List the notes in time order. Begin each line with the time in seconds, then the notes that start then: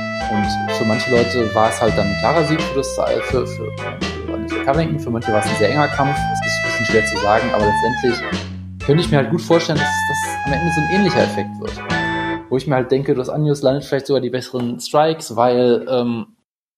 Already playing: A2 E5
0.21 B4 C#5 G5, kick, snare, closed hi-hat
0.32 E4 G4 B4 C#5
0.43 G#2, kick, closed hi-hat
0.68 A4 C5 E5
0.92 F#4 G#4 B4 D5, closed hi-hat
1.15 F#2, snare, closed hi-hat
1.41 D5
1.63 F#4 G#4 B4 D5, closed hi-hat
1.87 E2 E5, kick, snare, closed hi-hat
2.34 B4 D5, snare, closed hi-hat
2.47 F#4 G#4 B4 D5
2.58 B1 C5, snare, closed hi-hat
3.06 B4 D5, kick, snare, closed hi-hat
3.18 F#4 G#4 B4 D5
3.29 G#1, kick, closed hi-hat
3.77 F#4 G#4 B4 D5, closed hi-hat
4.01 E1 G4, snare, closed hi-hat
4.28 E4
4.50 E4 F#4 G#4 B4 D5, closed hi-hat
4.73 F#1, kick, closed hi-hat
5.21 B4 E5 G5, closed hi-hat
5.33 F#4 G#4 B4 D5
5.44 G#1 A4 C5 E5, snare, closed hi-hat
5.92 B4 D5 G5, kick, closed hi-hat
6.04 F#4 G#4 B4 D5
6.16 A1, kick, closed hi-hat
6.42 E5
6.64 E4 G4 B4 C#5, closed hi-hat
6.88 C#2, snare, closed hi-hat
7.15 C5
7.36 E4 G4 B4 C#5, snare, closed hi-hat
7.60 D2 A5, kick, snare, closed hi-hat
8.08 A4 C5, snare, closed hi-hat
8.21 E4 F#4 A4 C5
8.31 F#2, snare, closed hi-hat
8.80 A4 D5, kick, closed hi-hat
8.92 E4 F#4 A4 C5
9.04 A2, kick, closed hi-hat
9.51 E4 G4 B4 C#5, closed hi-hat
9.74 F#2, snare, closed hi-hat
9.79 D5 F#5 A5
10.22 E4 G4 B4 C#5 G#5, closed hi-hat
10.47 E2, kick, closed hi-hat
10.94 B4 D5, snare, closed hi-hat
11.06 F#4 G#4 B4 D5
11.18 G#2, snare, closed hi-hat
11.65 B4 D5, kick, snare, closed hi-hat
11.76 F#4 G#4 B4 D5
11.88 A1 E4 G4 B4 C#5 D5 F#5 A5, snare, floor tom, ride bell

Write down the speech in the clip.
Und für manche Leute war es halt dann ein klarer Sieg für das, äh, für, für, ja nicht für das Enders für Covington, für manche war es ein sehr enger Kampf. Es ist ein bisschen schwer zu sagen, aber letztendlich könnte ich mir halt gut vorstellen, dass das am Ende so ein ähnlicher Effekt wird. Wo ich mir halt denke, Dos Anjos landet vielleicht sogar die besseren Strikes, weil ähm,